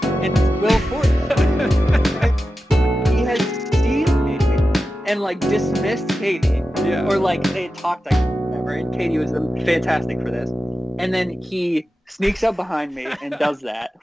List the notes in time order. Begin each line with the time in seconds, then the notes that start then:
Already playing: C#6
0.02 F#1 E3 A3 C#4 F#4 E5, closed hi-hat
0.34 E3 A3 C#4 F#4, kick, closed hi-hat
0.69 snare, closed hi-hat
1.03 E1, kick, closed hi-hat
1.35 G#1 G#2 E3 G#3 D4 F#4 G#5 D6, kick, closed hi-hat
1.71 kick, closed hi-hat
1.89 F#1, kick
2.05 snare, closed hi-hat
2.22 kick
2.38 closed hi-hat
2.57 closed hi-hat
2.71 B1 D3 A3 B3 F#4 A4, kick, closed hi-hat
3.05 D3 A3 B3 F#4, kick, closed hi-hat
3.39 G#4, snare, closed hi-hat
3.72 A1 A4, kick, closed hi-hat
4.05 C#2 C#3 A3 B3 F4, kick, closed hi-hat
4.39 G#1 G#4, kick, closed hi-hat
4.58 kick
4.75 snare, closed hi-hat
5.08 closed hi-hat
5.41 F#1 E3 A3 C#4 F#4, closed hi-hat
5.73 E3 A3 C#4 F#4, closed hi-hat
6.09 snare, closed hi-hat
6.43 E1, kick, closed hi-hat
6.74 G#1 G#2 E3 G#3 D4 F#4, closed hi-hat
7.10 closed hi-hat
7.28 F#1
7.44 snare, closed hi-hat
7.78 closed hi-hat
8.10 B1 D3 A3 B3 F#4, kick, snare